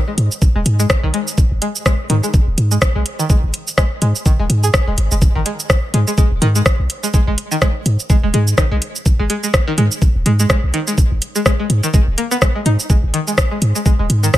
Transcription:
0.08 synth pluck G#3
0.18 sub bass G#2, closed hi-hat
0.32 shaker
0.42 kick, shaker
0.55 sub bass D#1, synth pluck G#3
0.66 sub bass G#2, closed hi-hat
0.80 synth pluck G#3, shaker
0.90 kick, cross-stick, shaker
1.03 sub bass B1, synth pluck D#3
1.14 synth pluck G#3, closed hi-hat
1.28 shaker
1.38 kick, shaker
1.51 sub bass G#1
1.62 synth pluck G#3, closed hi-hat
1.76 shaker
1.86 synth pluck G#3, kick, cross-stick, shaker
2.10 sub bass G#2, synth pluck D#3, closed hi-hat
2.23 synth pluck G#3, shaker
2.34 kick, shaker
2.48 sub bass D#1
2.58 sub bass G#2, closed hi-hat
2.71 synth pluck G#3, shaker
2.82 kick, cross-stick, shaker
2.95 sub bass B1, synth pluck G#3
3.06 closed hi-hat
3.19 synth pluck D#3, shaker
3.30 synth pluck G#3, kick, shaker
3.44 sub bass G#1
3.54 closed hi-hat
3.67 shaker
3.78 synth pluck G#3, kick, cross-stick, shaker
4.02 sub bass G#2, synth pluck G#3, closed hi-hat
4.15 shaker
4.26 synth pluck D#3, kick, shaker
4.39 sub bass D#1, synth pluck G#3
4.50 sub bass G#2, closed hi-hat
4.63 synth pluck G#4, shaker
4.74 kick, cross-stick, shaker
4.87 sub bass D#1, synth pluck G#3
4.98 sub bass G#1, closed hi-hat
5.12 sub bass F#1, synth pluck G#3, shaker
5.22 kick, shaker
5.35 sub bass G#1, synth pluck D#3
5.46 synth pluck G#3, closed hi-hat
5.60 shaker
5.70 kick, cross-stick, shaker
5.94 sub bass G#2, synth pluck G#3, closed hi-hat
6.08 synth pluck G#3, shaker
6.18 synth pluck G#3, kick, shaker
6.32 sub bass D#1
6.42 sub bass G#2, synth pluck D#3, closed hi-hat
6.56 synth pluck G#3, shaker
6.66 kick, cross-stick, shaker
6.79 sub bass B1
6.90 closed hi-hat
7.03 synth pluck G#3, shaker
7.14 synth pluck G#3, kick, shaker
7.27 sub bass G#1, synth pluck G#3
7.38 closed hi-hat
7.52 synth pluck D#3, shaker
7.62 synth pluck G#3, kick, cross-stick, shaker
7.86 sub bass G#2, closed hi-hat
8.00 shaker
8.10 synth pluck G#3, kick, shaker
8.23 sub bass D#1, synth pluck G#3
8.34 sub bass G#2, synth pluck G#3, closed hi-hat
8.48 shaker
8.58 synth pluck D#3, kick, cross-stick, shaker
8.71 sub bass B1, synth pluck G#3
8.82 closed hi-hat
8.96 shaker
9.06 kick, shaker
9.19 sub bass G#1, synth pluck G#3
9.30 synth pluck G#3, closed hi-hat
9.44 synth pluck G#3, shaker
9.54 kick, cross-stick, shaker
9.67 synth pluck D#3
9.78 sub bass G#2, synth pluck G#3, closed hi-hat
9.92 shaker
10.02 kick, shaker
10.16 sub bass D#1
10.26 sub bass G#2, synth pluck G#3, closed hi-hat
10.39 synth pluck G#3, shaker
10.50 synth pluck G#3, kick, cross-stick, shaker
10.64 sub bass B1
10.74 synth pluck D#3, closed hi-hat
10.87 synth pluck G#3, shaker
10.98 kick, shaker
11.12 sub bass G#1
11.22 closed hi-hat
11.35 synth pluck G#3, shaker
11.46 synth pluck G#3, kick, cross-stick, shaker
11.60 synth pluck G#3
11.70 sub bass G#2, closed hi-hat
11.83 synth pluck D#3, shaker
11.94 synth pluck G#3, kick, shaker
12.08 sub bass D#1
12.18 synth pluck A#3, closed hi-hat
12.32 synth pluck B3, shaker
12.42 synth pluck G#3, kick, cross-stick, shaker
12.55 synth pluck G#3
12.66 sub bass G#2, synth pluck D#4, closed hi-hat
12.80 shaker
12.90 synth pluck G#3, kick, shaker
13.04 sub bass G#1
13.14 synth pluck D#3, closed hi-hat
13.28 synth pluck G#3, shaker
13.38 kick, cross-stick, shaker
13.51 synth pluck G#3
13.62 sub bass G#2, closed hi-hat
13.75 synth pluck G#3, shaker
13.86 synth pluck G#3, kick, shaker
13.99 sub bass D#1, synth pluck G#3
14.10 sub bass G#2, closed hi-hat
14.23 synth pluck D#3, shaker
14.34 synth pluck G#3, kick, cross-stick, shaker

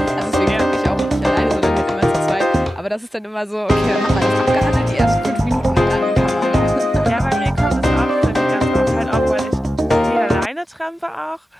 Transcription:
Already playing: grand piano D4 D#4 G4 C5
0.07 slap bass C3, muted clean electric guitar stroke, cajon slap, shaker
0.21 cajon slap, shaker
0.33 grand piano D4 D#4 G4 C5, clean electric guitar D#4, cajon bass, cajon slap, shaker
0.47 slap bass C2, clean electric guitar D4, cajon slap, shaker
0.59 clean electric guitar C4, grand piano D4 D#4 G4 C5, cajon bass, cajon slap, shaker
0.73 cajon slap, shaker
0.85 slap bass C2, muted clean electric guitar stroke, cajon bass, cajon slap
0.99 clean electric guitar C4, cajon slap, shaker
1.11 slap bass C2, clean electric guitar D4, cajon slap, shaker
1.24 grand piano D4 D#4 G4 C5, muted clean electric guitar stroke, cajon slap, shaker
1.37 slap bass D2, cajon slap
1.51 clean electric guitar D#4, cajon slap, shaker
1.63 slap bass D#2, grand piano D#4 F4 G4 A#4, clean electric guitar D#4, cajon bass, cajon slap, shaker
1.76 cajon slap, shaker
1.89 muted clean electric guitar stroke, cajon slap
2.02 slap bass D#3, grand piano D#4 F4 G4 A#4, clean electric guitar F4, cajon bass, cajon slap, shaker
2.14 slap bass D#3, muted clean electric guitar stroke, cajon slap, shaker
2.28 cajon slap, shaker
2.40 grand piano D#4 F4 G4 C5, clean electric guitar D#4, cajon slap, shaker
2.54 slap bass D#2, clean electric guitar C4, shaker
2.66 cajon bass, cajon slap
3.69 slap bass G#1, clean electric guitar G#3, grand piano C4 D#4 G4 G#4 C5, cajon bass, downlifter, shaker
3.83 shaker
3.96 analog synth lead D#5, muted clean electric guitar stroke
4.09 slap bass G#1, clean electric guitar C4, cajon bass, shaker
4.21 slap bass G#2, grand piano C4 D#4 G4 G#4 C5, cajon slap, shaker
4.35 shaker
4.47 grand piano C4 D#4 G4 G#4 C5, clean electric guitar C4, analog synth lead G5, cajon bass, shaker
4.61 slap bass G#1, shaker
4.73 slap bass A#1, cajon bass, shaker
4.87 shaker
4.99 slap bass G#1, clean electric guitar A#3, analog synth lead F5, cajon bass, shaker
5.13 shaker
5.25 clean electric guitar G#3, cajon slap, shaker
5.39 slap bass G1, cajon slap, shaker
5.51 slap bass D#1, muted clean electric guitar stroke, shaker
5.64 slap bass E1, clean electric guitar C4, shaker
5.76 slap bass F1, grand piano G#3 C4 F4 G#4 C5, clean electric guitar F4, cajon bass, shaker
5.90 shaker
6.02 analog synth lead D#5, muted clean electric guitar stroke, cajon slap
6.16 slap bass F1, grand piano G#3 C4 F4 G#4 C5, clean electric guitar C4, cajon bass, shaker
6.28 cajon slap, shaker
6.42 grand piano G#3 C4 F4 G#4 C5, shaker
6.54 slap bass G#1, clean electric guitar C4, analog synth lead D#5, cajon bass, shaker
6.68 shaker
6.80 analog synth lead D#5, cajon slap, shaker
6.94 slap bass G1, shaker
7.06 clean electric guitar A#3, analog synth lead F5, cajon bass, shaker
7.20 slap bass F1, shaker
7.32 clean electric guitar G#3, analog synth lead G5, cajon slap, shaker
7.45 slap bass F1, cajon slap, shaker
7.57 slap bass A#1, analog synth lead F5, muted clean electric guitar stroke, cajon bass, shaker
7.71 slap bass B1, clean electric guitar C4, shaker
7.83 slap bass C2, grand piano C4 D4 D#4 G4 C5, clean electric guitar C4, cajon bass, shaker
7.97 shaker
8.09 analog synth lead D5, muted clean electric guitar stroke, cajon slap
8.23 slap bass C2, clean electric guitar D#4, cajon bass, shaker
8.35 slap bass C3, grand piano C4 D4 D#4 G4 C5, cajon slap, shaker
8.49 shaker
8.61 grand piano C4 D4 D#4 G4 C5, clean electric guitar D#4, analog synth lead C5, cajon bass, shaker
8.75 slap bass C2, shaker
8.87 slap bass D#2, cajon bass, shaker
9.01 shaker
9.13 slap bass D2, clean electric guitar D4, analog synth lead C5, cajon bass, shaker
9.27 shaker
9.39 clean electric guitar C4, cajon slap, shaker
9.52 slap bass C2, cajon slap, shaker
9.64 slap bass C#2, muted clean electric guitar stroke, cajon slap, shaker
9.78 slap bass D2, clean electric guitar D#4, shaker
9.90 slap bass D#2, grand piano A#3 D#4 F4 G4 A#4, clean electric guitar D#4, cajon bass, shaker
10.04 shaker
10.16 analog synth lead F5, muted clean electric guitar stroke
10.30 slap bass D#2, grand piano A#3 D#4 F4 G4 A#4, clean electric guitar F4, cajon bass, shaker
10.42 cajon slap, shaker

